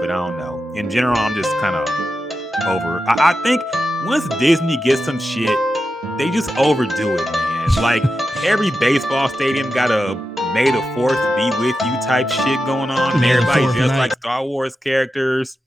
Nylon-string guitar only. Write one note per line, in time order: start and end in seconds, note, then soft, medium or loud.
0.00 0.15 C#4 soft
0.00 0.15 E4 soft
0.00 0.15 A4 soft
0.26 0.82 E2 medium
0.83 1.30 C#4 soft
0.83 1.30 E4 soft
0.83 1.30 A4 soft
1.40 1.97 D3 medium
1.98 2.45 D4 soft
1.98 2.45 F4 soft
1.98 2.46 A4 soft
2.57 3.13 A2 medium
3.15 3.61 D4 soft
3.15 3.61 F4 soft
3.15 3.61 A4 medium
3.73 4.29 E3 medium
4.29 4.76 D4 soft
4.29 4.76 E4 soft
4.29 4.76 G#4 soft
4.88 5.44 B2 medium
5.44 5.91 D4 soft
5.44 5.91 E4 soft
5.44 5.91 G#4 medium
6.03 6.59 A2 medium
6.60 7.07 A3 soft
6.60 7.07 C#4 soft
6.60 7.07 E4 soft
7.19 7.75 E2 medium
7.76 8.22 A3 soft
7.76 8.23 C#4 soft
7.76 8.23 E4 soft
8.35 8.91 D3 medium
8.93 9.39 A3 soft
8.93 9.39 D4 soft
8.93 9.39 F4 soft
9.50 10.06 A2 medium
10.07 10.54 A3 soft
10.07 10.54 D4 soft
10.07 10.54 F4 soft
10.66 11.22 D3 medium
11.22 11.69 A3 soft
11.22 11.69 D4 soft
11.22 11.69 F4 soft
11.80 12.37 A2 medium
12.38 12.84 A3 medium
12.38 12.85 D4 soft
12.38 12.85 F4 medium
12.97 13.53 F3 medium
13.53 14.00 C4 soft
13.53 14.00 F4 soft
13.53 14.00 A4 medium